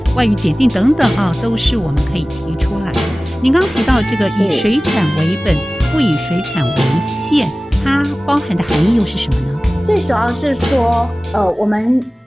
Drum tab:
HH |x-x-x-x-x-x-x-x-x-x-x---|x-x-x-x-x-x-x-x-x-x-x-x-|x-x-x-x-x-x-x-x-x-x-x-x-|
SD |------o-----------o---oo|------o-----o-----o-----|------o-----------o-----|
BD |o---------o-o---o-------|o---------o-o-----------|o---------o-o-----------|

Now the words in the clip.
外语检定等等啊，都是我们可以提出来的。您刚提到这个以水产为本，不以水产为限，它包含的含义又是什么呢？最主要是说，呃，我们